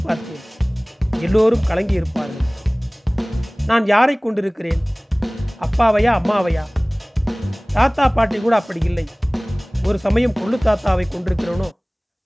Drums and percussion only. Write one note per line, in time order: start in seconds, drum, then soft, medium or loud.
0.09 snare loud
0.24 snare soft
0.24 closed hi-hat soft
0.35 open hi-hat medium
0.51 closed hi-hat soft
0.61 kick loud
0.61 closed hi-hat medium
0.76 closed hi-hat medium
0.86 closed hi-hat medium
1.01 kick medium
1.01 closed hi-hat soft
1.13 snare loud
1.28 closed hi-hat soft
1.38 closed hi-hat medium
1.54 closed hi-hat medium
1.63 kick medium
1.63 closed hi-hat loud
1.79 closed hi-hat soft
1.89 kick loud
1.89 closed hi-hat medium
2.05 closed hi-hat soft
2.16 snare loud
2.31 snare soft
2.31 closed hi-hat soft
2.40 kick medium
2.40 open hi-hat medium
2.57 closed hi-hat soft
2.66 kick loud
2.66 closed hi-hat medium
2.82 closed hi-hat medium
2.92 closed hi-hat medium
3.07 kick medium
3.07 closed hi-hat soft
3.18 snare loud
3.32 closed hi-hat soft
3.43 closed hi-hat medium
3.59 closed hi-hat medium
4.71 kick medium
4.71 closed hi-hat medium
4.86 closed hi-hat medium
4.96 closed hi-hat medium
5.11 kick medium
5.11 closed hi-hat soft
5.22 snare loud
5.37 closed hi-hat soft
5.48 closed hi-hat medium
5.63 closed hi-hat medium
5.73 kick loud
5.73 closed hi-hat loud
5.89 closed hi-hat soft
5.99 kick medium
5.99 closed hi-hat medium
6.14 closed hi-hat soft
6.25 snare loud
6.39 snare soft
6.39 closed hi-hat soft
6.50 kick medium
6.50 open hi-hat medium
6.66 closed hi-hat soft
6.76 kick loud
6.76 closed hi-hat medium
6.91 closed hi-hat medium
7.00 closed hi-hat medium
7.16 kick medium
7.16 closed hi-hat soft
7.27 snare loud
7.42 closed hi-hat medium
7.53 closed hi-hat medium
7.69 closed hi-hat medium
7.79 kick medium
7.79 closed hi-hat loud
7.94 closed hi-hat soft
8.05 kick medium
8.05 closed hi-hat medium
8.20 closed hi-hat soft
8.31 snare loud
8.45 closed hi-hat soft
8.56 open hi-hat medium
8.72 closed hi-hat medium
8.82 kick loud
8.82 closed hi-hat medium
8.97 closed hi-hat medium
9.07 closed hi-hat medium
9.22 kick medium
9.22 closed hi-hat soft
9.34 snare loud
9.48 closed hi-hat medium
9.59 closed hi-hat medium
9.75 closed hi-hat medium
9.84 kick medium
9.84 closed hi-hat loud
10.00 closed hi-hat soft
10.10 kick loud
10.10 closed hi-hat medium
10.26 closed hi-hat soft
10.36 snare loud
10.51 snare soft
10.51 closed hi-hat soft
10.62 kick medium
10.62 open hi-hat medium
10.78 closed hi-hat medium
10.87 kick loud
10.87 closed hi-hat medium
11.02 closed hi-hat medium
11.12 closed hi-hat medium
11.27 kick medium
11.27 closed hi-hat soft
11.39 snare loud
11.53 closed hi-hat soft
11.63 closed hi-hat medium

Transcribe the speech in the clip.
பார்த்தேன். எல்லோரும் கலங்கி இருப்பார்கள் நான் யாரை கொண்டிருக்கிறேன்? அப்பாவையா அம்மாவையா? தாத்தா பாட்டி கூட அப்படி இல்லை. ஒரு சமயம் கொள்ளு தாத்தாவை கொண்டிருக்கிறவனோ